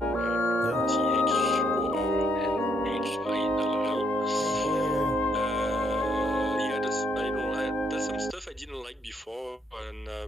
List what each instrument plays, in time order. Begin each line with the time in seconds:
Already playing: bassoon A#2, french horn G#3, clarinet C#4, oboe A#4, flute G#5
0.14 french horn F3, clarinet A#3, oboe C#5, flute F6
0.71 bassoon D#2, french horn C4, clarinet D#4, oboe D#5, flute D#6
1.31 french horn G#3, clarinet C4, oboe C5
1.93 bassoon G2, french horn G3, clarinet D#4, oboe D#5, flute A#5
2.57 french horn A#3, clarinet C#4, oboe C#5
3.25 bassoon G#2, french horn C4, clarinet D#4, oboe D#5, flute C6
3.95 french horn G#3, clarinet C4, oboe C5
4.65 french horn C4, clarinet D#4, oboe C5
5.34 french horn G#3, clarinet C4
6.02 french horn C4, clarinet D#4, oboe G#5
6.70 french horn G#3, clarinet C4, oboe G5
7.40 french horn C4, clarinet D#4
8.08 french horn G#3, clarinet C4